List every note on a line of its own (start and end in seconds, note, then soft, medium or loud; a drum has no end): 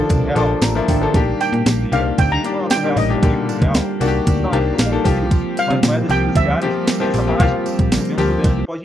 0.00 1.10 D3 medium
0.00 0.36 F3 medium
0.00 1.14 F3 medium
0.00 0.36 A#3 medium
0.00 8.66 A#3 medium
0.00 0.36 D4 medium
0.00 8.66 G4 medium
0.00 0.37 A4 loud
0.00 0.87 A4 medium
0.00 1.10 A4 medium
0.09 0.30 C2 loud
0.09 0.62 D4 medium
0.09 kick loud
0.09 closed hi-hat medium
0.09 tambourine soft
0.36 0.55 A#1 medium
0.36 0.69 F3 medium
0.36 0.69 A#3 medium
0.36 1.14 A#3 medium
0.36 0.69 D4 medium
0.36 0.69 A4 medium
0.36 closed hi-hat medium
0.36 tambourine soft
0.61 0.81 A1 medium
0.61 0.73 F3 medium
0.61 0.73 D4 medium
0.61 1.40 D4 medium
0.61 0.73 A4 medium
0.61 0.87 A#5 medium
0.61 snare loud
0.61 closed hi-hat medium
0.61 tambourine medium
0.75 0.97 F3 medium
0.75 0.97 A#3 medium
0.75 0.98 D4 medium
0.75 0.98 E4 medium
0.88 1.08 A1 medium
0.88 1.21 D#3 loud
0.88 1.21 D4 loud
0.88 1.21 A4 loud
0.88 1.19 A4 medium
0.88 1.13 G5 medium
0.88 kick medium
0.88 open hi-hat medium
0.88 tambourine soft
1.02 1.12 F3 medium
1.02 1.13 A#3 medium
1.02 1.13 D4 medium
1.02 1.13 A4 medium
1.14 1.34 A#1 loud
1.14 5.02 A#2 medium
1.14 1.81 D#3 medium
1.14 5.02 G3 medium
1.14 1.66 A#3 medium
1.14 1.81 A#3 medium
1.14 1.81 D4 medium
1.14 1.81 G4 loud
1.14 kick loud
1.14 closed hi-hat medium
1.14 tambourine soft
1.40 2.18 D4 medium
1.40 1.89 G5 medium
1.40 closed hi-hat medium
1.40 tambourine medium
1.53 1.63 A#2 loud
1.53 closed hi-hat soft
1.66 1.86 A#1 loud
1.66 2.44 A#3 medium
1.66 snare loud
1.66 closed hi-hat medium
1.66 tambourine medium
1.92 2.12 C2 medium
1.92 2.36 D#3 medium
1.92 2.37 A#3 medium
1.92 2.37 D4 medium
1.92 2.96 G4 medium
1.92 2.37 G4 medium
1.92 2.17 F5 medium
1.92 closed hi-hat medium
1.92 tambourine soft
2.18 2.38 D2 loud
2.18 2.31 C4 medium
2.18 2.32 G5 medium
2.18 kick loud
2.18 closed hi-hat medium
2.18 tambourine soft
2.31 2.69 D4 medium
2.31 2.72 A#5 loud
2.44 2.78 D#3 medium
2.44 3.22 A#3 medium
2.44 2.78 A#3 medium
2.44 2.78 D4 medium
2.44 2.78 G4 medium
2.44 closed hi-hat medium
2.44 tambourine soft
2.70 3.48 D4 medium
2.70 2.98 G5 loud
2.70 snare loud
2.70 closed hi-hat medium
2.70 tambourine medium
2.83 3.05 D#3 medium
2.83 3.06 A#3 medium
2.83 3.06 D4 medium
2.83 3.06 G4 medium
2.96 3.16 A1 medium
2.96 4.01 G4 medium
2.96 3.71 D#5 medium
2.96 open hi-hat medium
2.96 tambourine soft
3.09 3.20 D#3 medium
3.09 3.21 A#3 medium
3.09 3.21 D4 medium
3.09 3.21 G4 medium
3.22 3.33 A#1 loud
3.22 3.89 D3 medium
3.22 3.89 D#3 medium
3.22 3.89 A#3 medium
3.22 3.75 A#3 medium
3.22 3.89 G4 medium
3.22 kick loud
3.22 closed hi-hat medium
3.22 tambourine soft
3.49 4.26 D4 medium
3.49 closed hi-hat medium
3.49 tambourine medium
3.62 3.81 D2 medium
3.62 kick medium
3.62 closed hi-hat soft
3.74 4.53 A#3 medium
3.74 snare loud
3.74 closed hi-hat medium
3.74 tambourine medium
4.00 4.20 C2 medium
4.00 4.45 D#3 medium
4.00 4.45 A#3 medium
4.00 4.45 D4 medium
4.00 4.07 F#4 medium
4.00 5.34 G4 medium
4.00 closed hi-hat medium
4.00 tambourine medium
4.08 4.49 G4 loud
4.27 4.47 D2 loud
4.27 4.78 D4 medium
4.27 kick loud
4.27 closed hi-hat medium
4.27 tambourine soft
4.52 4.72 C2 medium
4.52 4.86 D#3 medium
4.52 4.86 A#3 medium
4.52 5.60 A#3 medium
4.52 4.86 D4 medium
4.52 4.86 G4 loud
4.52 4.77 A5 medium
4.52 closed hi-hat medium
4.78 4.99 A#1 medium
4.78 5.10 D4 medium
4.78 5.28 F5 medium
4.78 snare loud
4.78 closed hi-hat medium
4.78 tambourine medium
4.91 5.05 D#3 medium
4.91 5.03 A#3 medium
4.91 5.05 D4 medium
4.91 5.05 A4 medium
5.04 5.45 C2 medium
5.04 5.93 F3 medium
5.04 5.30 F3 medium
5.04 8.66 F3 medium
5.04 8.66 G3 medium
5.04 5.93 A#3 medium
5.04 5.94 C4 medium
5.04 8.66 C4 medium
5.04 5.94 G4 loud
5.04 kick medium
5.04 open hi-hat medium
5.04 tambourine soft
5.31 7.39 F3 medium
5.31 kick loud
5.31 closed hi-hat medium
5.31 tambourine soft
5.57 6.35 C4 medium
5.57 6.12 F5 loud
5.57 closed hi-hat medium
5.57 tambourine medium
5.70 5.80 C3 loud
5.70 closed hi-hat soft
5.83 6.03 A#2 medium
5.83 6.62 A#3 medium
5.83 snare loud
5.83 closed hi-hat medium
5.83 tambourine medium
6.09 6.29 C2 medium
6.09 6.54 F3 medium
6.09 6.54 A#3 medium
6.09 6.54 C4 medium
6.09 7.14 G4 medium
6.09 6.54 G4 medium
6.09 6.35 G5 loud
6.09 closed hi-hat medium
6.09 tambourine soft
6.35 6.55 D2 loud
6.35 6.87 C4 medium
6.35 7.44 E5 medium
6.35 kick loud
6.35 closed hi-hat medium
6.35 tambourine soft
6.61 6.95 F3 medium
6.61 6.95 A#3 medium
6.61 7.92 A#3 medium
6.61 6.95 C4 medium
6.61 6.95 G4 medium
6.61 closed hi-hat medium
6.87 7.65 C4 medium
6.87 snare loud
6.87 closed hi-hat loud
6.87 tambourine medium
7.00 7.23 F3 medium
7.00 7.23 A#3 medium
7.00 7.23 C4 medium
7.00 7.23 G4 medium
7.14 7.34 A#1 medium
7.14 8.18 G4 medium
7.14 open hi-hat medium
7.14 tambourine soft
7.27 7.38 F3 medium
7.27 7.38 A#3 medium
7.27 7.38 C4 medium
7.27 7.39 G4 medium
7.39 7.50 C2 loud
7.39 8.06 F3 medium
7.39 8.66 F3 medium
7.39 8.06 A#3 medium
7.39 8.06 C4 medium
7.39 8.07 G4 medium
7.39 8.66 F5 medium
7.39 kick loud
7.39 closed hi-hat medium
7.39 tambourine soft
7.66 8.43 C4 medium
7.66 closed hi-hat medium
7.66 tambourine medium
7.79 7.99 A#1 medium
7.79 kick medium
7.79 closed hi-hat soft
7.92 8.66 A#3 medium
7.92 snare loud
7.92 closed hi-hat medium
7.92 tambourine medium
8.05 closed hi-hat medium
8.18 8.38 D2 medium
8.18 8.62 F3 medium
8.18 8.29 G3 medium
8.18 8.62 A#3 medium
8.18 8.63 C4 medium
8.18 8.29 F4 medium
8.18 8.66 G4 medium
8.18 8.63 G4 loud
8.18 8.29 A#4 loud
8.18 closed hi-hat medium
8.18 tambourine soft
8.44 8.64 C2 medium
8.44 8.66 C4 medium
8.44 kick loud
8.44 closed hi-hat medium
8.44 tambourine soft